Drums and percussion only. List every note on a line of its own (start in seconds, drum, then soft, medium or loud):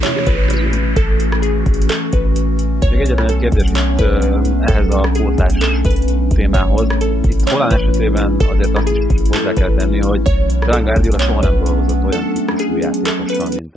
0.03 clap loud
0.03 closed hi-hat medium
0.27 kick medium
0.27 closed hi-hat medium
0.50 closed hi-hat medium
0.73 closed hi-hat medium
0.96 kick loud
0.96 closed hi-hat medium
1.20 closed hi-hat medium
1.32 cross-stick medium
1.43 closed hi-hat medium
1.66 kick loud
1.66 closed hi-hat soft
1.74 closed hi-hat medium
1.82 closed hi-hat medium
1.89 clap loud
1.89 closed hi-hat medium
2.13 kick medium
2.13 closed hi-hat medium
2.36 closed hi-hat medium
2.59 closed hi-hat medium
2.82 kick loud
2.82 closed hi-hat medium
3.06 closed hi-hat medium
3.18 cross-stick loud
3.29 closed hi-hat medium
3.52 kick loud
3.52 closed hi-hat soft
3.60 closed hi-hat medium
3.68 closed hi-hat medium
3.75 clap loud
3.75 closed hi-hat medium
3.99 kick loud
3.99 closed hi-hat medium
4.22 closed hi-hat medium
4.45 closed hi-hat medium
4.68 kick loud
4.68 closed hi-hat medium
4.92 closed hi-hat medium
5.04 cross-stick loud
5.15 closed hi-hat medium
5.38 kick loud
5.38 closed hi-hat medium
5.50 closed hi-hat medium
5.61 clap loud
5.61 closed hi-hat medium
5.85 kick medium
5.85 closed hi-hat medium
5.91 closed hi-hat medium
5.96 closed hi-hat medium
6.02 closed hi-hat soft
6.08 closed hi-hat medium
6.31 kick medium
6.31 closed hi-hat medium
6.54 kick loud
6.54 closed hi-hat medium
6.78 closed hi-hat medium
6.90 cross-stick loud
7.01 closed hi-hat medium
7.24 kick loud
7.24 closed hi-hat soft
7.32 closed hi-hat medium
7.40 closed hi-hat medium
7.47 clap loud
7.47 closed hi-hat medium
7.71 kick medium
7.71 closed hi-hat medium
7.94 closed hi-hat medium
8.17 closed hi-hat medium
8.40 kick loud
8.40 closed hi-hat medium
8.64 closed hi-hat medium
8.76 cross-stick loud
8.87 closed hi-hat medium
9.10 kick loud
9.10 closed hi-hat soft
9.18 closed hi-hat medium
9.26 closed hi-hat medium
9.33 clap loud
9.33 closed hi-hat medium
9.57 kick medium
9.57 closed hi-hat medium
9.80 closed hi-hat medium
10.03 closed hi-hat medium
10.26 kick loud
10.26 closed hi-hat medium
10.50 closed hi-hat medium
10.62 cross-stick medium
10.73 closed hi-hat medium
10.96 kick loud
10.96 closed hi-hat soft
11.04 closed hi-hat medium
11.12 closed hi-hat medium
11.19 clap loud
11.19 closed hi-hat medium
11.43 kick loud
11.43 closed hi-hat medium
11.66 closed hi-hat medium
11.89 closed hi-hat medium
12.13 closed hi-hat medium
12.36 closed hi-hat medium
12.48 cross-stick medium
12.59 closed hi-hat medium
12.82 closed hi-hat soft
12.94 closed hi-hat medium
13.05 clap loud
13.05 closed hi-hat medium
13.29 closed hi-hat medium
13.35 closed hi-hat medium
13.40 closed hi-hat medium
13.46 closed hi-hat soft
13.52 closed hi-hat medium